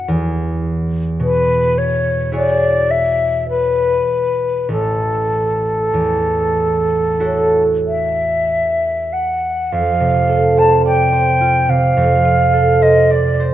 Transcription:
0.00 0.13 F#2 soft
0.00 1.74 E4 soft
0.00 1.75 F#4 soft
0.00 0.13 A4 soft
0.00 1.76 C#5 soft
0.08 3.98 E2 soft
1.20 4.74 B2 soft
1.20 1.79 B4 soft
1.77 2.33 C#5 soft
2.32 6.22 E4 soft
2.32 6.22 F#4 soft
2.32 4.74 G#4 soft
2.32 6.23 C#5 soft
2.32 2.92 D5 medium
2.90 3.48 E5 medium
3.49 4.68 B4 medium
4.69 8.59 A1 soft
4.69 7.62 A4 soft
5.93 9.77 E2 soft
7.20 9.76 E4 soft
7.20 9.76 F#4 soft
7.20 10.28 A4 soft
7.20 9.77 C#5 soft
7.87 9.14 E5 soft
9.12 9.73 F#5 soft
9.72 11.96 F2 soft
9.72 10.60 F5 medium
10.00 11.68 C3 soft
10.29 12.52 A4 soft
10.57 11.11 C5 soft
10.57 10.85 A5 medium
10.86 13.09 D5 soft
10.86 11.71 G5 soft
11.12 12.80 C5 soft
11.41 12.24 F4 soft
11.69 13.54 C3 soft
11.69 12.83 F5 medium
11.97 13.54 F2 soft
12.25 13.54 F4 soft
12.54 13.54 A4 soft
12.82 13.38 C5 soft
12.82 13.12 D#5 soft
13.11 13.54 D5 soft
13.11 13.43 D5 medium
13.40 13.54 C5 soft

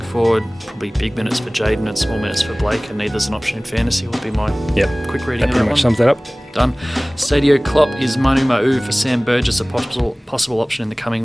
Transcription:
0.00 0.56 F#2 loud
0.00 7.62 E3 medium
0.00 1.50 F#3 medium
0.00 4.44 G#3 medium
0.00 4.44 B3 medium
0.00 1.50 C#4 medium
0.00 1.50 E4 medium
0.00 10.06 F#4 medium
0.00 1.50 G#4 medium
0.00 1.51 B4 medium
0.25 0.44 B5 medium
0.25 closed hi-hat medium
0.60 closed hi-hat medium
0.95 kick medium
0.95 closed hi-hat medium
1.17 1.45 B2 medium
1.30 snare loud
1.30 clap loud
1.30 closed hi-hat medium
1.64 1.98 F#3 medium
1.64 1.99 C#4 medium
1.64 1.99 E4 medium
1.64 1.99 G#4 medium
1.64 1.99 B4 medium
1.64 kick medium
1.64 closed hi-hat medium
2.00 2.30 F#2 loud
2.00 4.31 F#3 loud
2.00 4.32 C#4 medium
2.00 4.32 E4 medium
2.00 4.32 G#4 medium
2.00 4.32 B4 loud
2.00 2.68 G#5 loud
2.00 kick loud
2.00 closed hi-hat medium
2.37 2.54 E2 medium
2.37 closed hi-hat medium
2.59 kick medium
2.71 snare loud
2.71 clap loud
2.71 closed hi-hat medium
3.07 3.36 C#2 medium
3.07 3.27 F#5 medium
3.07 closed hi-hat medium
3.42 closed hi-hat loud
3.77 4.06 F#2 medium
3.77 kick medium
3.77 closed hi-hat medium
4.13 snare loud
4.13 clap loud
4.13 closed hi-hat medium
4.35 kick medium
4.47 5.90 E2 loud
4.47 4.81 E3 medium
4.47 7.62 A3 medium
4.47 4.81 B3 medium
4.47 7.62 D4 medium
4.47 4.81 D4 medium
4.47 4.82 F#4 medium
4.47 4.82 A4 loud
4.47 kick medium
4.47 open hi-hat medium
4.69 kick loud
4.83 7.14 E3 medium
4.83 7.14 B3 medium
4.83 7.14 D4 medium
4.83 7.14 F#4 medium
4.83 7.15 A4 loud
4.83 5.37 G#5 loud
4.83 kick loud
4.83 closed hi-hat medium
5.19 closed hi-hat medium
5.41 5.53 A5 medium
5.41 kick medium
5.54 snare loud
5.54 clap loud
5.54 closed hi-hat loud
5.89 6.09 B5 medium
5.89 closed hi-hat medium
6.25 closed hi-hat loud
6.59 kick medium
6.59 closed hi-hat medium
6.82 7.10 E2 medium
6.95 snare loud
6.95 clap medium
6.95 closed hi-hat medium
7.30 7.64 E3 medium
7.30 7.64 B3 medium
7.30 7.64 D4 medium
7.30 7.64 F#4 medium
7.30 7.65 A4 medium
7.30 kick medium
7.30 closed hi-hat medium
7.65 9.96 G#2 loud
7.65 7.94 G#2 loud
7.65 10.06 C#3 medium
7.65 9.97 G#3 medium
7.65 10.06 G#3 medium
7.65 10.06 A#3 medium
7.65 9.97 C#4 medium
7.65 9.97 F#4 medium
7.65 9.97 A#4 loud
7.65 8.32 G#5 loud
7.65 kick loud
7.65 closed hi-hat medium
8.02 8.19 A2 medium
8.02 closed hi-hat medium
8.24 kick medium
8.36 snare loud
8.36 clap loud
8.36 closed hi-hat medium
8.70 9.00 G#2 medium
8.70 8.90 F#5 medium
8.70 closed hi-hat medium
9.07 closed hi-hat loud
9.42 9.71 F#2 medium
9.42 kick medium
9.42 closed hi-hat medium
9.77 snare loud
9.77 clap medium
9.77 closed hi-hat medium
9.99 kick medium

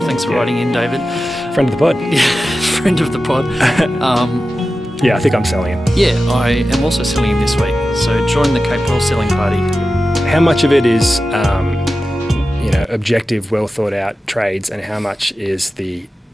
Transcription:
0.00 2.40 A#2 soft
0.00 2.44 A#2 medium
0.00 0.28 F3 soft
0.00 0.29 C#4 soft
0.00 0.71 C#4 soft
0.00 1.14 F4 soft
0.00 0.33 A#4 medium
0.30 1.14 F3 soft
0.30 2.00 C#4 soft
0.30 0.76 G#4 medium
0.72 2.44 F3 medium
0.72 1.57 C#4 soft
0.72 1.62 F4 medium
1.15 2.00 F3 soft
1.15 2.53 F4 soft
1.58 4.16 A#3 soft
1.58 2.42 C#4 soft
1.58 2.45 G#4 medium
2.01 2.43 F3 soft
2.01 2.53 C#4 soft
2.43 5.83 D#2 soft
2.43 5.87 D#3 medium
2.43 5.41 F#4 medium
2.86 4.54 A#2 soft
2.86 3.71 D#4 soft
3.30 4.14 D#3 soft
3.30 4.57 F#4 soft
3.73 4.56 F#3 soft
3.73 5.43 D#4 soft
4.15 4.99 D#3 soft
4.15 5.01 A#3 soft
4.15 snare soft
4.58 5.42 F#3 soft
4.58 5.96 F#4 soft
4.58 high tom soft
5.01 5.84 D#3 soft
5.01 6.29 A#3 soft
5.01 5.28 G#5 soft
5.01 mid tom medium
5.22 mid tom medium
5.29 5.56 F#5 soft
5.44 5.85 F#3 soft
5.44 5.96 D#4 soft
5.44 floor tom medium
5.58 5.85 D#5 soft
5.66 floor tom medium
5.86 6.47 A#1 medium
5.86 9.30 A#2 medium
5.86 9.25 A#3 medium
5.86 kick loud
5.86 closed hi-hat medium
5.86 crash medium
6.30 9.38 G#3 soft
6.30 closed hi-hat medium
6.51 7.11 A#1 medium
6.72 7.58 C#4 soft
6.72 7.55 G#4 soft
6.72 7.56 A#4 soft
6.72 7.56 C#5 soft
6.72 snare medium
6.72 closed hi-hat medium
7.15 7.97 C2 medium
7.15 8.00 F4 medium
7.15 7.56 G#4 medium
7.15 closed hi-hat medium
7.57 8.43 C#4 medium
7.57 8.41 G#4 soft
7.57 8.41 A#4 soft
7.57 8.90 A#4 loud
7.57 8.41 C#5 medium
7.57 kick medium
7.57 closed hi-hat medium
8.01 8.83 A#1 loud
8.01 8.86 F4 medium
8.01 closed hi-hat medium
8.43 10.15 C#4 medium
8.43 9.27 G#4 soft
8.43 9.27 A#4 soft
8.43 9.27 C#5 medium
8.43 snare loud
8.43 closed hi-hat medium
8.87 9.27 F1 medium
8.87 10.58 F4 medium
8.87 9.30 G#4 medium
8.87 closed hi-hat medium
9.29 9.90 F#1 loud
9.29 12.68 F#3 medium
9.29 12.72 F#3 medium
9.29 9.75 F#4 medium
9.29 closed hi-hat loud
9.72 12.84 A#3 medium
9.72 12.30 F4 medium
9.72 closed hi-hat medium
9.94 11.40 F#1 medium
10.14 10.98 C#4 soft
10.14 11.01 C#4 medium
10.14 10.98 F4 soft
10.14 10.98 A#4 medium
10.14 snare medium
10.14 closed hi-hat medium
10.58 11.43 F4 medium
10.58 closed hi-hat medium
11.00 11.84 C#4 soft
11.00 11.87 C#4 medium
11.00 11.84 F4 soft
11.00 11.84 A#4 soft
11.00 kick medium
11.00 closed hi-hat medium
11.44 12.26 F#1 medium
11.44 12.28 F4 medium
11.44 kick medium
11.44 closed hi-hat medium
11.86 12.70 C#4 soft
11.86 12.84 C#4 medium
11.86 12.70 F4 soft
11.86 12.70 A#4 medium
11.86 snare loud
11.86 closed hi-hat medium
12.29 12.69 C#2 loud
12.29 12.81 F4 medium
12.29 kick medium
12.29 closed hi-hat medium
12.72 12.84 D#2 loud
12.72 12.84 D#3 medium
12.72 kick loud
12.72 closed hi-hat medium

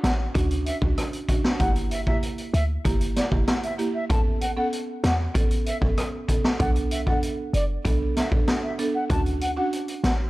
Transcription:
0.04 0.28 A1 loud
0.04 0.14 F#5 medium
0.04 snare loud
0.04 closed hi-hat medium
0.35 0.72 D2 loud
0.35 0.48 C#4 medium
0.35 0.48 D4 medium
0.35 0.48 F#4 loud
0.35 kick loud
0.35 closed hi-hat medium
0.51 closed hi-hat medium
0.66 0.76 E5 medium
0.66 closed hi-hat medium
0.82 0.94 C#2 loud
0.82 0.95 C#4 medium
0.82 0.95 D4 medium
0.82 0.95 F#4 medium
0.82 kick loud
0.98 cross-stick medium
0.98 closed hi-hat medium
1.13 closed hi-hat medium
1.29 1.41 C#4 medium
1.29 1.42 D4 medium
1.29 1.42 F#4 medium
1.29 kick medium
1.29 closed hi-hat medium
1.44 snare loud
1.60 2.09 G1 loud
1.60 1.73 A#3 medium
1.60 1.73 E4 medium
1.60 1.73 G4 loud
1.60 1.70 F#5 loud
1.60 kick loud
1.60 closed hi-hat medium
1.76 closed hi-hat medium
1.91 2.01 E5 medium
1.91 closed hi-hat medium
2.06 2.19 A#3 medium
2.06 2.20 E4 medium
2.06 2.20 G4 medium
2.06 2.17 E5 medium
2.06 kick medium
2.23 closed hi-hat medium
2.38 closed hi-hat medium
2.54 2.78 D2 loud
2.54 2.64 E5 medium
2.54 closed hi-hat medium
2.85 3.22 G1 loud
2.85 2.98 A#3 medium
2.85 2.98 E4 medium
2.85 2.98 G4 loud
2.85 kick loud
2.85 closed hi-hat medium
3.01 closed hi-hat medium
3.16 3.26 D5 medium
3.16 snare medium
3.16 closed hi-hat medium
3.31 3.44 F#1 medium
3.31 3.44 A#3 medium
3.31 3.45 E4 medium
3.31 3.45 G4 medium
3.31 kick loud
3.48 cross-stick medium
3.48 snare loud
3.48 closed hi-hat medium
3.63 3.73 E5 medium
3.63 closed hi-hat medium
3.78 3.91 A#3 medium
3.78 3.91 E4 medium
3.78 3.92 G4 medium
3.78 closed hi-hat medium
3.95 4.05 E5 medium
4.10 4.59 A1 loud
4.10 4.23 B3 medium
4.10 4.23 C#4 medium
4.10 4.23 A4 loud
4.10 4.20 A5 loud
4.10 kick loud
4.10 closed hi-hat medium
4.41 4.51 F#5 medium
4.41 closed hi-hat medium
4.57 4.69 B3 medium
4.57 4.70 C#4 medium
4.57 4.70 A4 medium
4.57 4.67 F#5 medium
4.73 closed hi-hat medium
5.04 5.28 E2 loud
5.04 5.14 F#5 medium
5.04 snare loud
5.04 closed hi-hat medium
5.34 5.72 A1 loud
5.34 5.47 B3 medium
5.34 5.48 C#4 medium
5.34 5.48 A4 loud
5.34 kick loud
5.34 closed hi-hat medium
5.51 closed hi-hat medium
5.66 5.76 E5 medium
5.66 closed hi-hat medium
5.81 5.94 G1 medium
5.81 5.94 B3 medium
5.81 5.95 C#4 medium
5.81 5.95 A4 medium
5.81 kick loud
5.98 cross-stick loud
5.98 closed hi-hat medium
6.28 6.41 B3 medium
6.28 6.41 C#4 medium
6.28 6.42 A4 medium
6.28 kick medium
6.28 closed hi-hat medium
6.44 snare loud
6.59 7.09 B1 loud
6.59 6.72 B3 loud
6.59 6.73 D4 medium
6.59 6.73 A4 loud
6.59 6.70 F#5 loud
6.59 kick loud
6.59 closed hi-hat medium
6.76 closed hi-hat soft
6.91 7.01 E5 medium
6.91 closed hi-hat medium
7.07 7.20 B3 medium
7.07 7.20 D4 medium
7.07 7.20 A4 medium
7.07 7.17 F#5 medium
7.07 kick medium
7.23 closed hi-hat medium
7.53 7.78 F#1 medium
7.53 7.64 D5 medium
7.53 closed hi-hat medium
7.85 8.22 B1 loud
7.85 7.98 B3 medium
7.85 7.98 D4 medium
7.85 7.98 A4 loud
7.85 kick medium
7.85 closed hi-hat medium
8.16 8.26 E5 medium
8.16 snare medium
8.16 closed hi-hat medium
8.32 8.44 A1 medium
8.32 8.45 B3 medium
8.32 8.45 D4 medium
8.32 8.45 A4 medium
8.32 kick loud
8.48 cross-stick medium
8.48 snare loud
8.48 closed hi-hat medium
8.63 8.73 E5 medium
8.79 8.91 B3 medium
8.79 8.92 D4 medium
8.79 8.92 A4 medium
8.79 closed hi-hat medium
8.95 9.04 F#5 medium
9.10 9.59 D2 loud
9.10 9.23 C#4 loud
9.10 9.23 D4 medium
9.10 9.23 F#4 loud
9.10 9.20 A5 loud
9.10 kick loud
9.10 closed hi-hat medium
9.26 closed hi-hat soft
9.41 9.51 F#5 medium
9.41 closed hi-hat medium
9.57 9.70 C#4 medium
9.57 9.70 D4 medium
9.57 9.70 F#4 medium
9.57 9.67 F#5 medium
9.73 closed hi-hat medium
9.88 closed hi-hat medium
10.04 10.28 A1 loud
10.04 10.14 F#5 medium
10.04 snare loud
10.04 closed hi-hat medium

